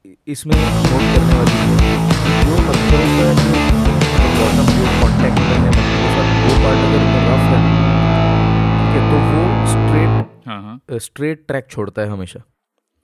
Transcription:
0.52 picked electric bass A1, distorted electric guitar A2 E3 A3, kick, open hi-hat
0.68 distorted electric guitar A2 E3
0.84 picked electric bass A1, distorted electric guitar A2 E3, snare, open hi-hat
0.99 picked electric bass A1, distorted electric guitar A2 E3 A3
1.15 picked electric bass A1, distorted electric guitar A2 E3, kick, open hi-hat
1.30 picked electric bass C2, distorted electric guitar A2 E3, kick
1.47 picked electric bass A1, distorted electric guitar A2 E3 A3, snare, open hi-hat
1.63 picked electric bass A1, distorted electric guitar A2 E3
1.79 picked electric bass A1, distorted electric guitar A2 E3 A3, kick, open hi-hat
1.95 distorted electric guitar A2 E3
2.10 picked electric bass A1, distorted electric guitar A2 E3, snare, open hi-hat
2.27 picked electric bass A1, distorted electric guitar A2 E3 A3
2.42 picked electric bass A1, distorted electric guitar A2 E3, kick, open hi-hat
2.58 picked electric bass C2, distorted electric guitar A2 E3, kick
2.73 picked electric bass A1, distorted electric guitar A2 E3 A3, snare, open hi-hat
2.89 picked electric bass D2, distorted electric guitar D3 A3 D4, kick
3.05 picked electric bass D2, distorted electric guitar D3 A3 D4, open hi-hat
3.21 distorted electric guitar D3 A3
3.37 picked electric bass D2, distorted electric guitar D3 A3, snare, open hi-hat
3.54 picked electric bass D2, distorted electric guitar D3 A3 D4
3.69 picked electric bass D2, distorted electric guitar D3 A3, kick, open hi-hat
3.85 picked electric bass F2, distorted electric guitar D3 A3, kick
4.01 picked electric bass D2, distorted electric guitar D3 A3 D4, snare, open hi-hat
4.17 picked electric bass E1, distorted electric guitar E2 B2 E3 G#3 B3, kick
4.34 picked electric bass E1, distorted electric guitar E2 B2 E3 G#3 B3, open hi-hat
4.51 distorted electric guitar E2 B2 E3 G#3
4.67 picked electric bass E1, distorted electric guitar E2 B2 E3 G#3, snare, open hi-hat
4.84 picked electric bass E1, distorted electric guitar E2 B2 E3 G#3 B3
5.02 picked electric bass E1, distorted electric guitar E2 B2 E3 G#3, kick, snare
5.19 picked electric bass G#1, distorted electric guitar E2 B2 E3 G#3, high tom
5.36 picked electric bass E1, distorted electric guitar E2 B2 E3 G#3 B3, mid tom
5.55 picked electric bass E1, distorted electric guitar E2 B2 E3 G#3, floor tom
5.72 picked electric bass A1, distorted electric guitar A2 E3 A3 C4 E4, kick, crash
5.76 distorted electric guitar A4
6.48 snare
6.56 kick

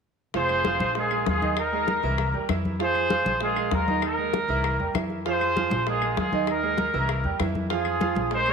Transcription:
0.34 upright bass F1, grand piano F3 F4 F5, trumpet section G#4 C5, high bongo, high conga
0.49 high conga, claves
0.65 grand piano F3 F4 F5, high bongo, high conga
0.80 upright bass A#1, high conga
0.95 grand piano G#3 G#4 A#4, trumpet section F4 G#4, high bongo, high conga
1.11 grand piano G#3 G#4 A#4, high conga, claves
1.27 upright bass D#2, trumpet section F4 G#4, high bongo, low bongo, high conga
1.42 grand piano D#3 D#4 D#5, high conga
1.57 trumpet section D#4 A#4, high bongo, high conga, claves
1.73 grand piano G#3 G#4 A#4, high conga
1.88 high bongo, high conga
2.02 upright bass C2, grand piano E3 E4 E5, high bongo, high conga
2.18 high bongo, high conga, claves
2.33 upright bass E2, grand piano G3 G4 A#4, high bongo, high conga
2.49 upright bass F2, grand piano E3 E4 E5, high bongo, low bongo, high conga, claves
2.65 high bongo, high conga
2.79 grand piano F3 F4 F5, trumpet section G#4 C5, high bongo, high conga
2.95 high conga, claves
3.10 grand piano F3 F4 F5, high bongo, high conga
3.25 upright bass A#1, high conga
3.40 grand piano G#3 G#4 A#4, trumpet section F4 G#4, high bongo, high conga
3.56 grand piano G#3 G#4 A#4, high conga, claves
3.71 upright bass D#2, trumpet section F4 A#4, high bongo, low bongo, high conga
3.88 grand piano D#3 D#4 D#5, high conga
4.02 trumpet section D#4 A#4, high bongo, high conga, claves
4.18 grand piano G#3 G#4 A#4, high conga
4.33 high bongo, high conga
4.48 upright bass C2, grand piano E3 E4 E5, high bongo, high conga
4.64 high bongo, high conga, claves
4.79 upright bass E2, grand piano G3 G4 A#4, high bongo, high conga
4.94 upright bass F2, grand piano E3 E4 E5, high bongo, low bongo, high conga, claves
5.10 high bongo
5.25 grand piano F3 F4 F5, trumpet section G#4 C5, high bongo, high conga
5.41 high conga, claves
5.56 grand piano F3 F4 F5, high bongo, high conga
5.70 upright bass A#1, high conga
5.87 grand piano G#3 G#4 A#4, trumpet section F4 G#4, high bongo, high conga
6.02 grand piano G#3 G#4 A#4, high conga, claves
6.17 upright bass D#2, trumpet section F4 G#4, high bongo, low bongo, high conga
6.32 grand piano D#3 D#4 D#5, high conga
6.47 trumpet section D#4 A#4, high bongo, high conga, claves
6.63 grand piano G#3 G#4 A#4, high conga
6.78 high bongo, high conga
6.93 upright bass C2, grand piano E3 E4 E5, high bongo, high conga
7.09 high bongo, high conga, claves
7.24 upright bass E2, grand piano G3 G4 A#4, high bongo, high conga
7.39 upright bass F2, grand piano E3 E4 E5, high bongo, low bongo, high conga, claves
7.55 high bongo, high conga
7.70 grand piano F3 F4 F5, trumpet section F4 G#4, high bongo
7.85 high conga, claves
8.01 grand piano F3 F4 F5, high bongo, high conga
8.15 upright bass A#1, high conga
8.31 grand piano G#3 G#4 A#4, trumpet section G#4 C5, high bongo, high conga
8.46 grand piano G#3 G#4 A#4, trumpet section A#4 C#5, high conga, claves

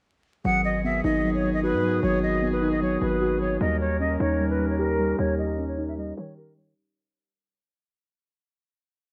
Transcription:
0.44 808-style bass G#1, woodwind section D#3 B3 F#4 G#4, synth keys F#3, flute F#5
0.65 synth keys F#3, flute D#5
0.84 synth keys B3, flute E5
1.04 808-style bass G#1, synth keys D#4, flute D#5
1.24 synth keys F#3
1.34 flute C#5
1.43 synth keys F#3
1.53 flute D#5
1.63 synth keys F#4, flute B4
1.73 808-style bass G#2
1.83 synth keys F#3
2.03 808-style bass G#1, synth keys F#3, flute C#5
2.23 synth keys F#3, flute D#5
2.42 synth keys B3
2.52 flute B4
2.62 synth keys D#4
2.72 flute D#5
2.82 synth keys F#3, flute C#5
3.02 808-style bass G#1, synth keys F#3, flute B4
3.21 synth keys F#4
3.41 synth keys F#3, flute C#5
3.61 808-style bass D#2, woodwind section D#3 C#4 G4 A#4, synth keys G3, flute D#5
3.80 synth keys G3, flute C#5
4.00 synth keys C#4, flute D#5
4.20 808-style bass D#2, synth keys D#4, flute C#5
4.40 synth keys G3
4.50 flute B4
4.59 synth keys G3
4.69 flute C#5
4.79 synth keys G4, flute A#4
4.99 synth keys G3
5.18 808-style bass D#2, synth keys G3, flute C#5
5.38 synth keys G3, flute D#5
5.58 synth keys C#4
5.68 flute C#5
5.78 synth keys D#4
5.88 flute E5
5.98 synth keys G3, flute D#5
6.17 808-style bass D#3, synth keys G3, flute C#5
6.37 synth keys G4, flute A#4
6.57 synth keys G3, flute C#5

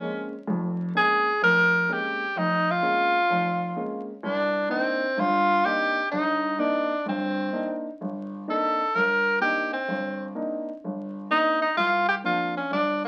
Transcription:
Already playing: tenor saxophone C#4
0.00 grand piano G#3 A#3 C4 C#4
0.47 grand piano F1 F2
0.95 grand piano G#3 A#3 C4 C#4, tenor saxophone G#4
1.42 grand piano F1, tenor saxophone A#4
1.88 grand piano G#3 A#3 C4 C#4
1.92 tenor saxophone G4
2.36 grand piano F1, tenor saxophone D#4
2.71 tenor saxophone F4
2.83 grand piano G#3 A#3 C4 C#4
3.30 grand piano F1
3.76 grand piano G#3 A#3 C4 C#4
4.22 grand piano C2, tenor saxophone D4
4.69 grand piano A#3 C4 D4 D#4, tenor saxophone C4
5.17 grand piano G1 G2, tenor saxophone F4
5.65 grand piano A#3 C4 D4 D#4, tenor saxophone G4
6.11 grand piano G1 G2, tenor saxophone D#4
6.59 grand piano A#3 C4 D4 D#4, tenor saxophone D4
7.06 grand piano G1 G2, tenor saxophone C4
7.53 grand piano A#3 C4 D4 D#4
8.01 grand piano G1
8.48 grand piano A#3 C4 D4 D#4, tenor saxophone A4
8.95 grand piano G1, tenor saxophone A#4
9.40 grand piano A#3 C4 D4 D#4, tenor saxophone G4
9.73 tenor saxophone C4
9.88 grand piano G1
10.35 grand piano A#3 C4 D4 D#4
10.84 grand piano G1
11.30 grand piano A#3 C4 D4 D#4, tenor saxophone D#4
11.62 tenor saxophone D#4
11.77 grand piano C2, tenor saxophone F4
12.08 tenor saxophone G4
12.24 grand piano F3 A#3 C4 D4, tenor saxophone F4
12.57 tenor saxophone C#4
12.71 grand piano G1, tenor saxophone D4

